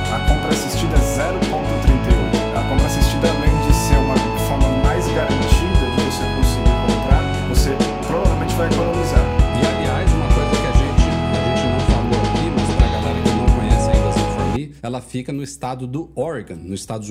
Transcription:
<<
  \new Staff \with { instrumentName = "Violin" } { \time 4/4 \key e \mixolydian \tempo 4 = 132 fis''4. cis''8 cis''4 cis''8 cis''8~ | cis''8 fis''8 e''8 fis''8 gis''4 gis''8 a''8~ | a''4. e''8 e''4 e''8 fis''8 | gis''4. gis''8 e''4. fis''8~ |
fis''8 r2. b'8~ | b'8 e''4 cis''8 d''2 | e''2. r4 | r1 | }
  \new Staff \with { instrumentName = "Vibraphone" } { \time 4/4 \key e \mixolydian r1 | r1 | r1 | r1 |
r1 | r1 | r1 | gis'8. a'16 r4 cis''8. b'4~ b'16 | }
  \new Staff \with { instrumentName = "Clean electric guitar" } { \time 4/4 \key e \mixolydian fis,8 a8 fis'8 a8 cis'8 e'16 fis'16 cis'8 e'16 fis'16 | a,8 a8 a'8 a8 cis'8 a'8 cis'8 a'8 | a,8 a8 a'8 a8 cis'8 a'8 cis'8 a'8 | e,8 gis8 gis'8 gis8 b8 gis'8 b8 fis,8 |
fis,8 a8 fis'8 a8 b16 cis'16 fis'8 cis'8 fis'8 | e,8 gis8 gis'8 gis8 b8 fis'16 gis'16 b8 fis'16 gis'16 | e,8 gis8 gis'8 gis8 b8 gis'8 b8 gis'8 | <e, gis'>8 b8 gis'8 b8 gis'8 b8 gis'8 b8 | }
  \new Staff \with { instrumentName = "Overdriven electric guitar" } { \time 4/4 \key e \mixolydian <fis, cis fis a cis' fis'>8. <fis a cis' fis'>8. <fis a cis' fis'>4 <fis a cis' fis'>8 <fis a cis' fis'>8. <fis a cis' fis'>16 | <a, e a cis' e'>8. <a cis' e'>8. <e a cis' e'>4 <e a cis' e'>8 <e a cis' e'>8. <a cis' e'>16 | <a, e a cis' e'>8. <a cis' e'>8. <e a cis' e'>4 <e a cis' e'>8 <e a cis' e'>8. <a cis' e'>16 | <e, b, e gis b e'>8. <e gis b e'>8. <e gis b e'>4 <e gis b e'>8 <e gis b e'>8 <fis, cis fis a cis' fis'>8~ |
<fis, cis fis a cis' fis'>8. <fis a cis' fis'>8. <fis a cis' fis'>4 <fis a cis' fis'>8 <fis a cis' fis'>8. <fis a cis' fis'>16 | <e, b, e gis b gis'>8. <e gis b gis'>8. <e gis b gis'>4 <e gis b gis'>8 <e gis b gis'>8. <e gis b gis'>16 | <e, b, e gis b gis'>8. <e gis b gis'>8. <e gis b gis'>4 <e gis b gis'>8 <e gis b gis'>8. <e gis b gis'>16 | <e, b, e gis b gis'>8 <e gis b gis'>16 <e gis b gis'>4.~ <e gis b gis'>16 <e gis b gis'>8 <e gis b gis'>8 <e gis b gis'>8 | }
  \new Staff \with { instrumentName = "Fingered electric bass" } { \clef bass \time 4/4 \key e \mixolydian fis,,4. gis,,2 gis,,8 | a,,4. gis,,8 a,,8 a,,4 gis,,8 | a,,4. gis,,8 a,,8 a,,4 fis,,8 | e,,4. fis,,8 gis,,8 gis,,4 fis,,8~ |
fis,,4. a,,8 fis,,8 gis,,4 fis,,8 | e,,4. fis,,8 gis,,8 gis,,4 fis,,8 | e,,4. fis,,8 gis,,8 gis,,4 fis,,8 | e,,4. fis,,8 gis,,8 gis,,4 fis,,8 | }
  \new DrumStaff \with { instrumentName = "Drums" } \drummode { \time 4/4 hh8 <hh bd>8 <hh sn>8 hh8 <hh bd>8 hh8 <hh sn>8 hho8 | <hh bd>8 <hh bd>8 <hh sn>8 hh8 <hh bd>8 <hh bd>8 <hh sn>8 <hho bd>8 | <hh bd>8 <hh bd>8 <hh sn>8 hh8 <hh bd>8 <hh bd sn>8 sn8 sn16 sn16 | <hh bd>8 <hh bd>8 <hh sn>8 hh8 <hh bd>8 <hh bd sn>8 <hh sn>8 <hho bd>8 |
hh8 <hh bd>8 <hh sn>8 hh8 <hh bd>8 <hh sn>8 <hh sn>8 hho8 | <hh bd>8 <hh bd>8 <hh sn>8 hh8 <hh bd>8 <hh bd>8 <hh sn>8 <hho bd>8 | <bd sn>16 sn8 sn16 r16 sn8 sn16 <bd sn>8 sn16 sn16 sn8 sn16 sn16 | <cymc bd>8 hh8 <hh sn>8 <hh bd>8 <hh bd>8 <hh bd sn>8 <hh sn>8 hho8 | }
>>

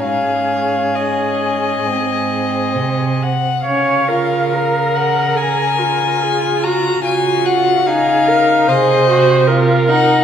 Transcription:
<<
  \new Staff \with { instrumentName = "Violin" } { \time 4/4 \key des \major \tempo 4 = 71 f''4 ees''2~ ees''8 ges''8 | f''4. ges''8 aes''4. bes''8 | aes''8 ges''8 f''4 ees''4 r8 ges''8 | }
  \new Staff \with { instrumentName = "Viola" } { \time 4/4 \key des \major aes'2.~ aes'8 r8 | des''8 bes'4. aes'8 f'4. | ges'4 aes'8 bes'8 c''4 bes'4 | }
  \new Staff \with { instrumentName = "Violin" } { \time 4/4 \key des \major des'2 c'4.~ c'16 r16 | des'8 f'8 bes'2 aes'8 ges'8 | f'4 ees'4 aes'8 ges'8 f'8 ees'8 | }
  \new Staff \with { instrumentName = "Cello" } { \clef bass \time 4/4 \key des \major aes,2 aes,4 c8. r16 | des1 | des2 c2 | }
>>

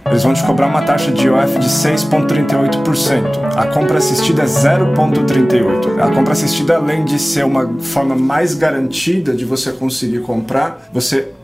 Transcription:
<<
  \new Staff \with { instrumentName = "Grand piano" } { \time 4/4 \key cis \minor \tempo 4 = 160 cis''8 e''8 fis''8 e''4 b'8 cis''8 cis''8 | e''8. d''16 r8 cis''4 e''8 b'4 | a'8 cis''8 d''8 cis''4 gis'8 a'8 a'8 | cis''8. b'16 r8 a'4 cis''8 b'8 a'8 |
gis'2. r4 | r1 | }
  \new Staff \with { instrumentName = "Synth keys" } { \clef bass \time 4/4 \key cis \minor cis8 e8 gis8 cis'8 e'4 gis8 e8 | cis8 e8 gis8 cis'8 e'4 gis8 e8 | cis8 gis8 a8 cis'8 fis'4 a8 gis8 | cis8 fis8 a8 cis'8 fis'4 a8 gis8 |
<e gis cis' e'>1~ | <e gis cis' e'>1 | }
>>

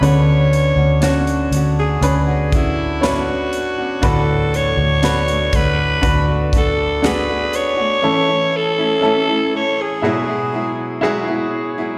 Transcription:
<<
  \new Staff \with { instrumentName = "Alto saxophone" } { \time 4/4 \key d \lydian \tempo 4 = 60 cis''4~ cis''16 r8 gis'8. e'8 fis'4 | a'8 cis''4 b'8. r16 a'8 b'8 cis''8~ | cis''8 a'4 cis''16 gis'4~ gis'16 r4 | }
  \new Staff \with { instrumentName = "Grand piano" } { \time 4/4 \key d \lydian <cis' d' b'>4 <cis' d' fis'>4 <cis' d' b'>4 <d' b' cis''>4 | <d' fis' b'>4 <d' fis' b'>4 <d' fis' b'>4 <d' fis' gis'>4 | <cis' e' a'>4 <cis' e' a'>4 <e' fis' gis'>4 <e' fis' gis'>4 | }
  \new Staff \with { instrumentName = "Grand piano" } { \clef bass \time 4/4 \key d \lydian d4. r2 r8 | a,4. r2 r8 | e4. r8 b,4. r8 | }
  \new Staff \with { instrumentName = "Nylon-string guitar" } { \time 4/4 \key d \lydian <d b cis' fis'>8. <b cis' fis'>16 <d b cis' fis'>8 <d b cis' fis'>8. <b cis' fis'>16 <d b cis' fis'>8 <d b cis' fis'>16 <b cis' fis'>8 <b cis' fis'>16 | <d a b fis'>8. <a b fis'>16 <d a b fis'>16 <a b fis'>16 <d a b fis'>8. <a b fis'>16 <d a b fis'>8 <d a b fis'>16 <a b fis'>8 <a b fis'>16 | <e a cis' e'>16 <a cis' e'>8 <a cis' e'>16 <e a cis' e'>16 <a cis' e'>16 <e a cis' e'>8 <e, b, fis gis b e'>16 <fis gis b e'>16 <fis gis b e'>8 <e, b, fis gis b e'>16 <fis gis b e'>8 <fis gis b e'>16 | }
  \new Staff \with { instrumentName = "Fingered electric bass" } { \clef bass \time 4/4 \key d \lydian d,8. d,8. d,8 d,4. r8 | d,8. d,8. d,8 d,4. r8 | r1 | }
  \new DrumStaff \with { instrumentName = "Drums" } \drummode { \time 4/4 hh8 hh8 <hh sn>16 hh16 hh8 hh8 <hh bd>8 <hh sn>8 hh8 | <hh bd>8 hh8 <hh sn>16 hh16 <hh bd>8 <hh bd>8 <hh bd>8 <hh sn>8 hh8 | r4 r4 r4 r4 | }
>>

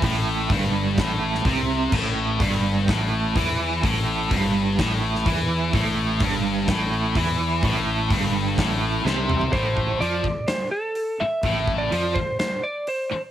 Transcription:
<<
  \new Staff \with { instrumentName = "Lead electric guitar" } { \time 4/4 \key a \minor \tempo 4 = 126 r1 | r1 | r1 | r1 |
r1 | c''4 d''4 c''8 a'4 e''8~ | e''8. d''8. c''8 c''8 d''8 c''8. r16 | }
  \new Staff \with { instrumentName = "Distorted electric guitar" } { \clef bass \time 4/4 \key a \minor a,4 g,4 a,4 c4 | a,4 g,4 a,4 e4 | a,4 g,4 a,4 e4 | a,4 g,4 a,4 e4 |
a,4 g,4 a,4 c4 | a,4 f8 r2 r8 | a,4 f8 r2 r8 | }
  \new Staff \with { instrumentName = "Overdriven electric guitar" } { \clef bass \time 4/4 \key a \minor a,4 g,4 a,4 c4 | a,4 g,4 a,4 e4 | a,4 g,4 a,4 e4 | a,4 g,4 a,4 e4 |
a,4 g,4 a,4 c4 | a,4 f8 r2 r8 | a,4 f8 r2 r8 | }
  \new Staff \with { instrumentName = "Fingered electric bass" } { \clef bass \time 4/4 \key a \minor a,,4 g,,4 a,,4 c,4 | a,,4 g,,4 a,,4 e,4 | a,,4 g,,4 a,,4 e,4 | a,,4 g,,4 a,,4 e,4 |
a,,4 g,,4 a,,4 c,4 | a,,4 f,8 r2 r8 | a,,4 f,8 r2 r8 | }
  \new DrumStaff \with { instrumentName = "Drums" } \drummode { \time 4/4 <hho bd>4 <hho bd>4 <hho bd sn>8. sn16 <hho bd>4 | <cymc bd>4 <hho bd>4 <hho bd sn>4 <hho bd>4 | <hho bd>4 <hho bd>4 <hho bd sn>8. sn16 <hho bd>4 | <hho bd>4 <hho bd>4 <hho bd sn>4 <hho bd>4 |
<hho bd>4 <hho bd>4 <hho bd sn>4 sn8 toml16 tomfh16 | <hho bd>8 bd8 hho8 bd8 <hho sn>4 hho4 | <hho bd>8 bd8 hho8 bd8 <hho sn>4 hho4 | }
>>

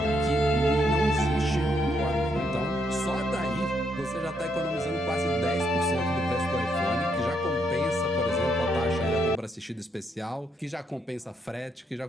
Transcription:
<<
  \new Staff \with { instrumentName = "Violin" } { \time 6/8 \key f \major \tempo 4. = 51 f''4 a''8 g''4 f''8 | e''4. r4 e''8 | f''4 a''8 g''4 f''8 | d''2~ d''8 e''8 | }
  \new Staff \with { instrumentName = "Viola" } { \time 6/8 \key f \major a'4. f'4. | g'4. c''8 d''8 c''8 | a'4. d''4.~ | d''4. c''8 bes'8 a'8 | }
  \new Staff \with { instrumentName = "Violin" } { \time 6/8 \key f \major a'2 bes'4 | c''2~ c''8. r16 | d''4. c''4. | bes'4. a'8 g'8 g'8 | }
  \new Staff \with { instrumentName = "Cello" } { \clef bass \time 6/8 \key f \major d,2. | c,2~ c,8. r16 | f,2. | f,4. e,4. | }
>>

